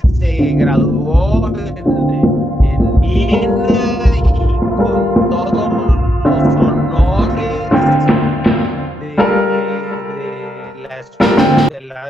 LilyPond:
<<
  \new Staff \with { instrumentName = "Upright piano" } { \time 4/4 \key d \minor \tempo 4 = 82 r8 <d c' f' e''>2 <d c' f' g''>4. | r8 <g f' a' bes'>2 <g f' a' bes'>4. | r8 <d c' f' e''>2 <d c' f' g''>4. | r8 <g f' a' bes'>2 r8. <g f' a' bes'>16 <d c' f' g''>8 | }
  \new Staff \with { instrumentName = "Violin section" } { \time 4/4 \key d \minor f'1~ | f'1~ | f'1 | r1 | }
  \new DrumStaff \with { instrumentName = "Drums" } \drummode { \time 4/4 <hh bd>8 hh16 sn16 <hh sn>16 hh16 <hh bd>16 sn16 hh8 <hh sn>16 hh16 <hh sn>8 <hh bd>16 sn16 | <hh bd>16 sn16 hh8 <hh sn>8 <hh bd>16 bd16 hh16 sn16 hh8 <hho sn>8 <hh sn>16 sn16 | <hh bd>8 hh16 sn16 <hh sn>16 hh16 <hh bd>16 sn16 hh8 <hh sn>16 hh16 <hh sn>8 <hh sn>16 hh16 | r4 r4 r4 r16 sn16 sn16 sn16 | }
>>